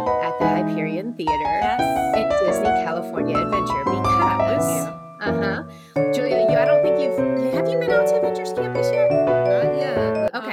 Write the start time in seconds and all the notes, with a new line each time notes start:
0.06 B4 D#5 F#5 B5
0.40 E3 G#3 D#4 B4 F#5 G#5 B5
1.27 A#5
1.45 G#5
1.62 F#5
1.78 C#3 B3 E4 G5
1.96 F#5
2.14 E5
2.30 D5
2.47 F#3 A#3 E4 C#5
2.65 F#5
3.17 B2 A3 D4
3.35 E6
3.52 C#6
3.70 B5
3.86 G#2 F#3 C4 C6
4.05 D6
4.22 A#5
4.40 E5
4.56 C#3 E3 B3
5.25 F#2 E3 A#3
5.96 D3 D4 C#5
6.31 F#3 F#4 A4 E5
6.48 D3 D4 D5
6.66 D5
6.83 F#3 F#4 A4
7.02 C#5
7.17 C3 C4 C5
7.37 C5
7.53 E3 E4 G4
7.72 B4
7.88 F#3 F#4 A4 D5
8.22 F#3 F#4 A4
8.57 B2 B3 B4
8.75 B2 B3 B4 C#5
8.93 D5
9.10 D3 D4 F#4 E5
9.27 B2 B3 B4
9.46 D5
9.62 D3 D4 F#4
9.81 C#5
9.96 A2 A3 A4
10.15 D#5